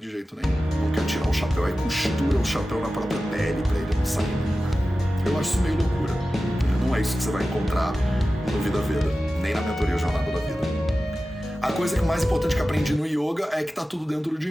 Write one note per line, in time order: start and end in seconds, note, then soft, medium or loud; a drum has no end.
0.43 1.07 D#2 loud
0.43 0.70 D#3 medium
0.43 3.94 D#3 medium
0.43 0.70 F#3 medium
0.43 0.71 C#4 medium
0.43 0.71 D#4 medium
0.43 1.23 A#4 medium
0.43 0.69 A#4 medium
0.43 kick medium
0.43 closed hi-hat medium
0.71 2.04 C#4 medium
0.71 0.97 C#4 soft
0.71 0.98 D#4 medium
0.71 0.97 A#4 medium
0.71 closed hi-hat medium
0.97 1.54 D#3 medium
0.97 1.49 F#3 medium
0.97 1.50 C#4 medium
0.97 1.51 D#4 medium
0.97 1.52 D#4 medium
0.97 1.52 A#4 medium
0.97 snare loud
0.97 closed hi-hat medium
1.24 1.47 D#2 medium
1.24 1.77 A#4 medium
1.24 kick medium
1.24 closed hi-hat medium
1.50 1.78 C#2 medium
1.50 1.78 F#3 medium
1.50 1.78 C#4 medium
1.50 2.59 D#4 medium
1.50 1.78 D#4 medium
1.50 1.76 A#4 medium
1.50 kick medium
1.50 closed hi-hat medium
1.77 2.01 A#1 medium
1.77 2.04 C#4 soft
1.77 2.05 D#4 soft
1.77 2.04 A#4 medium
1.77 2.37 A#4 medium
1.77 closed hi-hat medium
2.04 2.27 D#2 medium
2.04 2.31 D#3 medium
2.04 2.32 F#3 medium
2.04 2.37 C#4 medium
2.04 2.32 C#4 medium
2.04 2.31 D#4 medium
2.04 2.30 A#4 medium
2.04 snare loud
2.04 closed hi-hat medium
2.31 3.11 G#1 medium
2.31 2.57 G#2 medium
2.31 2.56 G#3 soft
2.31 2.57 B3 soft
2.31 2.57 D#4 medium
2.31 2.58 G#4 medium
2.31 kick loud
2.31 open hi-hat medium
2.57 2.84 G#2 medium
2.57 4.73 G#2 medium
2.57 2.85 D#3 medium
2.57 2.85 G#3 medium
2.57 2.85 B3 medium
2.57 2.84 D#4 medium
2.57 3.38 D#4 medium
2.57 2.83 G#4 medium
2.57 closed hi-hat medium
2.84 4.18 G#3 soft
2.84 3.10 G#3 soft
2.84 3.11 B3 medium
2.84 3.11 D#4 medium
2.84 3.11 G#4 medium
2.84 closed hi-hat medium
3.10 3.65 G#2 medium
3.10 3.65 D#3 medium
3.10 3.63 G#3 medium
3.10 3.65 B3 medium
3.10 3.64 B3 medium
3.10 3.66 D#4 medium
3.10 3.66 G#4 medium
3.10 snare loud
3.10 closed hi-hat medium
3.38 3.61 G#1 medium
3.38 3.91 D#4 medium
3.38 closed hi-hat medium
3.64 3.88 G#1 medium
3.64 3.92 G#3 medium
3.64 3.92 B3 medium
3.64 4.45 B3 medium
3.64 3.91 D#4 medium
3.64 3.90 G#4 medium
3.64 kick medium
3.64 closed hi-hat medium
3.91 4.15 F#1 medium
3.91 4.18 G#3 soft
3.91 4.18 B3 soft
3.91 4.19 D#4 soft
3.91 4.73 D#4 medium
3.91 4.19 G#4 soft
3.91 kick medium
3.91 closed hi-hat medium
4.19 4.42 F1 medium
4.19 4.46 G#2 medium
4.19 4.46 D#3 medium
4.19 4.78 G#3 medium
4.19 4.46 G#3 medium
4.19 4.46 B3 medium
4.19 4.45 D#4 medium
4.19 4.44 G#4 medium
4.19 snare loud
4.19 closed hi-hat medium
4.45 4.69 F1 medium
4.45 4.71 G#3 soft
4.45 4.78 B3 medium
4.45 4.73 B3 medium
4.45 4.73 D#4 medium
4.45 4.72 G#4 medium
4.45 open hi-hat medium
4.72 5.36 F#1 medium
4.72 6.60 F#2 medium
4.72 4.99 F#3 medium
4.72 5.00 C#4 medium
4.72 5.52 C#4 medium
4.72 5.00 F4 medium
4.72 4.98 A#4 medium
4.72 kick loud
4.72 closed hi-hat medium
4.99 6.32 F3 medium
4.99 5.27 C#4 soft
4.99 5.27 F4 medium
4.99 5.26 A#4 medium
4.99 closed hi-hat medium
5.26 5.79 F#3 medium
5.26 5.40 G#3 medium
5.26 5.80 C#4 medium
5.26 5.81 F4 medium
5.26 5.82 A#4 medium
5.26 snare loud
5.26 closed hi-hat medium
5.40 5.79 A#3 soft
5.53 5.76 F#1 medium
5.53 6.06 C#4 medium
5.53 kick medium
5.53 closed hi-hat medium
5.79 6.03 F1 medium
5.79 6.06 F#3 medium
5.79 6.66 A#3 medium
5.79 6.07 C#4 medium
5.79 6.06 F4 medium
5.79 6.05 A#4 medium
5.79 kick medium
5.79 closed hi-hat medium
6.06 6.30 F1 medium
6.06 6.20 B3 medium
6.06 6.33 C#4 soft
6.06 6.33 F4 medium
6.06 6.33 A#4 medium
6.06 closed hi-hat medium
6.20 6.66 C#4 medium
6.33 6.57 A#1 medium
6.33 6.65 F3 medium
6.33 6.60 F#3 medium
6.33 6.61 C#4 medium
6.33 6.60 F4 loud
6.33 6.59 A#4 loud
6.33 snare loud
6.33 closed hi-hat medium
6.59 7.29 B1 medium
6.59 6.85 B2 medium
6.59 6.86 F#3 soft
6.59 6.87 B3 soft
6.59 6.87 D#4 soft
6.59 6.87 G#4 medium
6.59 kick loud
6.59 open hi-hat medium
6.86 9.01 B2 medium
6.86 7.14 B2 medium
6.86 7.14 D#3 medium
6.86 7.14 F#3 medium
6.86 7.14 B3 medium
6.86 7.68 D#4 medium
6.86 7.13 D#4 medium
6.86 7.11 G#4 medium
6.86 closed hi-hat medium
7.13 8.48 F#3 medium
7.13 7.40 F#3 soft
7.13 7.41 B3 soft
7.13 7.41 D#4 medium
7.13 7.40 G#4 medium
7.13 closed hi-hat medium
7.40 7.64 C#2 medium
7.40 7.94 B2 medium
7.40 8.48 D#3 medium
7.40 7.93 F#3 medium
7.40 7.93 G#3 medium
7.40 7.93 B3 medium
7.40 7.95 D#4 medium
7.40 7.95 G#4 medium
7.40 snare loud
7.40 closed hi-hat medium
7.68 7.90 C#2 medium
7.68 8.21 D#4 medium
7.68 kick medium
7.68 closed hi-hat medium
7.94 8.17 B1 medium
7.94 8.21 F#3 medium
7.94 8.73 G#3 medium
7.94 8.21 B3 medium
7.94 8.21 D#4 medium
7.94 8.19 G#4 medium
7.94 kick medium
7.94 closed hi-hat medium
8.20 8.44 G#1 medium
8.20 8.48 F#3 soft
8.20 8.48 B3 soft
8.20 9.28 D#4 medium
8.20 8.48 D#4 medium
8.20 8.48 G#4 medium
8.20 kick medium
8.20 closed hi-hat medium
8.48 8.71 C#2 medium
8.48 8.75 B2 medium
8.48 8.75 D#3 medium
8.48 9.07 F#3 medium
8.48 8.75 F#3 medium
8.48 8.75 B3 medium
8.48 8.74 D#4 medium
8.48 8.73 G#4 medium
8.48 snare medium
8.48 closed hi-hat medium
8.74 8.98 C#2 medium
8.74 9.03 F#3 soft
8.74 9.07 G#3 medium
8.74 9.02 B3 soft
8.74 9.02 D#4 medium
8.74 9.01 G#4 medium
8.74 closed hi-hat medium
8.95 9.06 D#5 medium
9.01 9.65 D#2 medium
9.01 12.52 D#3 medium
9.01 9.58 C#5 loud
9.01 kick medium
9.01 crash medium
9.28 9.81 D#4 medium
9.28 closed hi-hat medium
9.54 10.62 A#4 medium
9.54 10.11 F#5 medium
9.54 snare loud
9.54 closed hi-hat medium
9.81 10.05 D#2 medium
9.81 10.36 D#4 soft
9.81 kick medium
9.81 closed hi-hat medium
10.08 10.34 C#2 medium
10.08 10.95 C#4 medium
10.08 10.50 D#5 medium
10.08 kick medium
10.08 closed hi-hat medium
10.34 10.58 A#1 medium
10.34 11.69 D#4 medium
10.34 closed hi-hat medium
10.48 10.90 C#5 medium
10.62 10.85 D#2 medium
10.62 10.95 A#4 medium
10.62 snare loud
10.62 closed hi-hat medium
10.89 11.69 G#1 medium
10.89 11.15 G#2 medium
10.89 11.43 D#5 medium
10.89 kick medium
10.89 closed hi-hat medium
11.16 12.97 G#2 medium
11.16 closed hi-hat medium
11.43 11.95 B3 medium
11.43 closed hi-hat medium
11.63 11.71 D#5 medium
11.69 12.76 D#4 medium
11.69 11.97 C#5 medium
11.69 snare loud
11.69 closed hi-hat medium
11.96 12.19 G#1 medium
11.96 12.49 B3 medium
11.96 12.97 B4 medium
11.96 kick medium
11.96 closed hi-hat medium
12.23 12.46 G#1 medium
12.23 12.97 G#3 medium
12.23 kick medium
12.23 closed hi-hat medium
12.50 12.73 F#1 medium
12.50 12.97 B3 medium
12.50 kick medium
12.50 closed hi-hat medium
12.77 12.97 F1 medium
12.77 12.90 C#4 medium
12.77 snare loud
12.77 closed hi-hat medium
12.90 12.97 D#4 medium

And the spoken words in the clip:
de jeito nenhum. Não quer tirar o chapéu, aí costura o chapéu na própria pele para ele não sair nunca. Eu acho isso meio loucura. Né? Não é isso que você vai encontrar no Vida Veda, nem na mentoria Jornada da Vida. A coisa que mais importante que aprendi no yoga é que tá tudo dentro de